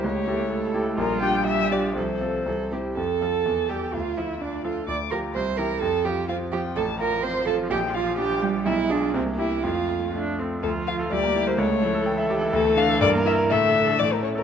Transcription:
X:1
M:2/4
L:1/16
Q:1/4=126
K:Aphr
V:1 name="Violin"
^c6 z2 | [K:F] B2 g2 e2 d2 | c6 c2 | a6 g2 |
f2 e2 d2 f2 | d'2 b2 c'2 b2 | a2 g2 f2 g2 | a2 b2 c'2 a2 |
g2 f2 g2 G2 | e2 d2 c2 e2 | f4 z4 | [K:Dm] A2 f2 d3 c |
^c6 z2 | A2 f2 d2 e2 | e4 d B ^c B |]
V:2 name="Cello"
A,2 B,2 A,4 | [K:F] G,8 | F,4 E,2 C2 | A6 G2 |
F2 E2 D2 F2 | d2 B2 c2 B2 | A2 G2 F2 G2 | A2 B2 c2 A2 |
G2 F2 G2 G,2 | E2 D2 C2 E2 | F4 z4 | [K:Dm] F,4 G,4 |
A,2 F,2 E,4- | E,8 | D,4 E,2 z2 |]
V:3 name="Grand piano"
^C,,2 [EGA]4 [EGA]2 | [K:F] B,,,2 [DFG]4 [DFG]2 | C,,2 [CFA]2 C,,2 [CEG]2 | F,,2 [FA]2 E,,2 [GA]2 |
D,,2 F2 D2 A2 | D,,2 [FG]2 C,,2 [EG]2 | F,,2 F2 C2 F2 | A,,,2 F2 C2 F2 |
B,,,2 F2 D2 G2 | =B,,,2 [F^G]2 C,,2 [E=G]2 | F,,2 F2 A,2 A2 | [K:Dm] D,, A, F A D,, B, E B |
^C,, A, E A g e G E | D,, A, D A G,, B, E B | A,, A, D A A,, A, ^C A |]
V:4 name="Viola"
G4 A4 | [K:F] F4 G4 | A4 A2 G2 | z2 F,2 z2 G,2 |
z2 F,2 z2 F,2 | z2 F,2 z2 E,2 | z2 F,2 z2 F,2 | F,8- |
F,8 | ^G,4 B,4 | A,4 D2 C2 | [K:Dm] F4 G4 |
A8- | A4 B4 | A6 z2 |]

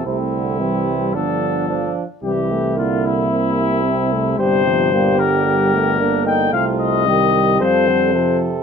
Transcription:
X:1
M:4/4
L:1/8
Q:1/4=112
K:Cmix
V:1 name="Cornet"
E4 A3 z | G2 F E4- E | [K:Gm] c3 B4 g | f e3 c3 z |]
V:2 name="Flugelhorn"
C2 C2 D2 D z | E8 | [K:Gm] G2 G4 D E | F2 G2 A2 A2 |]
V:3 name="French horn" clef=bass
A,2 G,2 F,3 z | G, A, B,4 C A, | [K:Gm] G, F, G,2 G, A, B,2 | A,2 G, G,3 F,2 |]
V:4 name="Euphonium" clef=bass
C, D, E,2 D,2 F, z | E,2 D,2 C,4 | [K:Gm] C,2 B,, D,3 D,2 | C,2 E,2 F, D, C,2 |]
V:5 name="Tuba" clef=bass
C,,4 G,,,3 z | C,,8 | [K:Gm] G,,,8 | C,,4 F,,4 |]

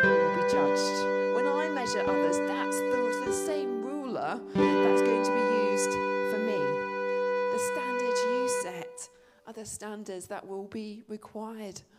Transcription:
X:1
M:4/4
L:1/8
Q:1/4=47
K:G
V:1 name="Accordion"
B6 z2 | B8 |]
V:2 name="Steel-string acoustic guitar"
[G,B] D3 D2 G2 | [G,DGB]8 |]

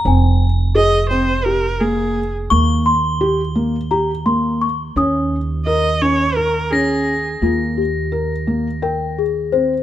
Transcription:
X:1
M:7/8
L:1/16
Q:1/4=85
K:Ebmix
V:1 name="Crotales"
z12 z2 | g''6 z8 | z8 z2 b'4- | b'2 z12 |]
V:2 name="Celesta"
a8 z6 | d'2 c'4 z2 b2 c'2 d'2 | e'8- e'2 z4 | F2 G6 B2 A2 c2 |]
V:3 name="Viola"
z4 e2 c2 B2 A3 z | z12 z2 | z4 e2 d2 B2 A4 | z12 z2 |]
V:4 name="Felt piano"
C4 A2 C2 G2 B,4 | B,4 G2 B,2 G2 B,4 | D4 B2 D2 B2 D4 | B,4 B2 B,2 g4 C2 |]
V:5 name="Upright bass" clef=bass
F,,,12- F,,,2 | E,,12- E,,2 | E,,12- E,,2 | E,,12- E,,2 |]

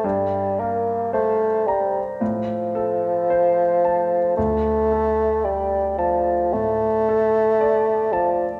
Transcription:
X:1
M:4/4
L:1/8
Q:1/4=56
K:Dm
V:1 name="Grand piano"
G,, B c b A,, A c a | D,, A d a A,, A d a |]
V:2 name="Bassoon" clef=bass
G, B, A, G, F,4 | A,2 G, F, A,3 F, |]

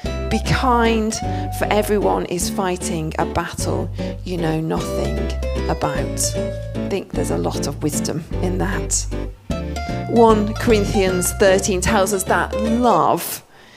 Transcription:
X:1
M:3/4
L:1/8
Q:"Swing" 1/4=152
K:G
V:1 name="Steel-string acoustic guitar"
e g f2 e f- | f3 z3 | z6 | z6 |
[K:C] d e2 c B c | ^c d c3 z | z6 | z6 |
e f2 e d e | f g f3 z | d e2 c d c |]
V:2 name="Steel-string acoustic guitar"
[C,G,B,EG] z [C,G,B,EG] z [C,G,B,EG] z | [D,F,B,DG] z [D,F,B,DG] z [D,F,B,DG] z | [D,A,CFA] z [D,A,CFA] z [D,A,CFA] z | [D,F,B,DG] z [D,F,B,DG] z [D,F,B,DG] z |
[K:C] [C,G,B,EG] z [C,G,B,EG] z [C,G,B,EG] z | [^C,E,A,^CG] z [C,E,A,CG] z [C,E,A,CG] z | [D,A,CFA] z [D,A,CFA] z [D,A,CFA] z | [D,F,B,DG] z [D,F,B,DG] z [D,F,B,DG] z |
[D,F,CDA] z [D,F,CDA] z [D,F,CDA] z | [D,F,B,DG] z [D,F,B,DG] z [D,F,B,DG] z | [D,A,C^FA] z [D,A,CFA] z [D,A,CFA] z |]
V:3 name="Steel-string acoustic guitar"
[C,G,B,EG] z [C,G,B,EG] z [C,G,B,EG] z | [D,F,B,DG] z [D,F,B,DG] z [D,F,B,DG] z | [D,A,CFA] z [D,A,CFA] z [D,A,CFA] z | [D,F,B,DG] z [D,F,B,DG] z [D,F,B,DG] z |
[K:C] [C,G,B,EG] z [C,G,B,EG] z [C,G,B,EG] z | [E,G,^CEA] z [E,G,CEA] z [E,G,CEA] z | [C,F,CDA] z [C,F,CDA] z [C,F,CDA] z | [D,F,B,DG] z [D,F,B,DG] z [D,F,B,DG] z |
[D,F,CDA] z [D,F,CDA] z [D,F,CDA] z | [D,F,B,DG] z [D,F,B,DG] z [D,F,B,DG] z | [D,A,C^FA] z [D,A,CFA] z [D,A,CFA] z |]
V:4 name="Upright bass" clef=bass
C,,6 | G,,,6 | D,,6 | G,,,6 |
[K:C] C,,6 | A,,,6 | A,,,6 | G,,,6 |
D,,2 B,,,2 A,,,2 | G,,,2 B,,,2 C,,2 | D,,6 |]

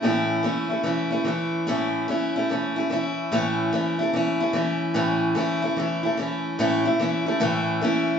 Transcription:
X:1
M:4/4
L:1/8
Q:"Swing" 1/4=146
K:A
V:1 name="Steel-string acoustic guitar"
[A,,E,A,CE]2 [E,A,CE] [A,CE] [E,A,CE] [A,CE] [E,A,CE]2 | [A,,E,A,CE]2 [E,A,CE] [A,CE] [E,A,CE] [A,CE] [E,A,CE]2 | [A,,E,A,CE]2 [E,A,CE] [A,CE] [E,A,CE] [A,CE] [E,A,CE]2 | [A,,E,A,CE]2 [E,A,CE] [A,CE] [E,A,CE] [A,CE] [E,A,CE]2 |
[A,,E,A,CE] [A,CE] [E,A,CE] [A,CE] [A,,E,A,CE]2 [E,A,CE]2 |]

